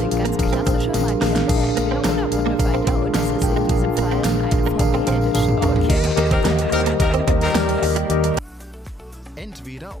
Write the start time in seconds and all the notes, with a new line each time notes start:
Already playing: A#2 D3 F3 G#3 A#3 D4 F4 G#4 A#4 C5 F5
0.11 A#1 D4 G#4 A#4 F5, closed hi-hat, tambourine
0.25 A#3, closed hi-hat
0.38 A#1 D4 G#4 A#4 F5, muted clean electric guitar stroke, kick, closed hi-hat, tambourine
0.53 C4, closed hi-hat, tambourine
0.66 A#1 C4 D4 G#4 A#4 F5, kick, closed hi-hat, tambourine
0.80 closed hi-hat
0.94 A#1 D4 G#4 A#4 F5, snare, closed hi-hat, tambourine
1.08 closed hi-hat
1.20 A#1 A#3 D4 G#4 A#4 F5, snare, open hi-hat, tambourine
1.36 snare, closed hi-hat, tambourine
1.48 A#1 A#2 D3 F3 G#3 A#3 D4 F4 G#4 A#4 F5, kick, closed hi-hat, crash, tambourine
1.63 muted clean electric guitar stroke
1.76 A#1 A#3 D4 G#4 A#4 F5, closed hi-hat, tambourine
1.91 C4
2.04 A#1 A#3 D4 G#4 A#4 F5, snare, closed hi-hat, tambourine
2.18 muted clean electric guitar stroke
2.32 A#1 D4 G#4 A#4 F5, closed hi-hat, tambourine
2.46 A#3
2.59 A#1 D4 G#4 A#4 F5, muted clean electric guitar stroke, kick, closed hi-hat, tambourine
2.74 C4, tambourine
2.87 A#1 C4 D4 G#4 A#4 F5, kick, closed hi-hat, tambourine
3.14 A#1 A#3 D4 G#4 A#4 F5, snare, closed hi-hat, tambourine
3.29 muted clean electric guitar stroke
3.42 A#1 D4 G#4 A#4 G5, kick, closed hi-hat, tambourine
3.56 G#3, tambourine
3.69 A#1 A#2 D4 G#4 A#4 F5, kick, closed hi-hat, tambourine
3.84 muted clean electric guitar stroke
3.97 A#1 A#3 D4 G#4 A#4 F5, closed hi-hat, tambourine
4.11 C4, tambourine
4.24 A#1 A#3 D4 G#4 A#4 F5, snare, closed hi-hat, tambourine
4.39 muted clean electric guitar stroke
4.51 A#1 D4 G#4 A#4 F5, kick, closed hi-hat, tambourine
4.66 A#3
4.79 A#1 D4 G#4 A#4 F5, muted clean electric guitar stroke, kick, closed hi-hat, high tom, tambourine
4.94 C4, tambourine
5.06 A#1 C4 D4 G#4 A#4 F5, closed hi-hat, mid tom, tambourine
5.21 tambourine
5.34 A#1 D4 G#4 A#4 F5, closed hi-hat, mid tom, tambourine
5.49 mid tom
5.61 A#1 A#3 D4 G#4 A#4 F5, closed hi-hat, floor tom, tambourine
5.76 floor tom
5.89 D#2 D#3 G3 A#3 G4 A#4 D#5, kick, closed hi-hat, crash
6.04 muted clean electric guitar stroke, closed hi-hat
6.16 D#2 A#3 G4 A#4 D#5, closed hi-hat
6.31 G3 C4 D#4 A#4, kick, closed hi-hat
6.44 D#2 A#3 G4 A#4 D#5, snare, closed hi-hat, tambourine
6.59 muted clean electric guitar stroke, closed hi-hat
6.72 D#2 G3 D#4 G4 A#4 C5, closed hi-hat
6.86 A#3, closed hi-hat
6.99 D#2 G3 D#4 G4 A#4 D#5, muted clean electric guitar stroke, kick, closed hi-hat
7.14 C4, closed hi-hat
7.27 D#2 C4 G4 A#4 D#5, kick, closed hi-hat
7.41 G3 D#4 A#4, closed hi-hat
7.55 D#2 A#3 G4 A#4 D5, snare, closed hi-hat, tambourine
7.68 muted clean electric guitar stroke, closed hi-hat
7.82 D#2 G4 A#4 D#5, open hi-hat
7.96 G3, closed hi-hat
8.10 D#2 D#3 G4 A#4 D#5, closed hi-hat
8.24 muted clean electric guitar stroke, closed hi-hat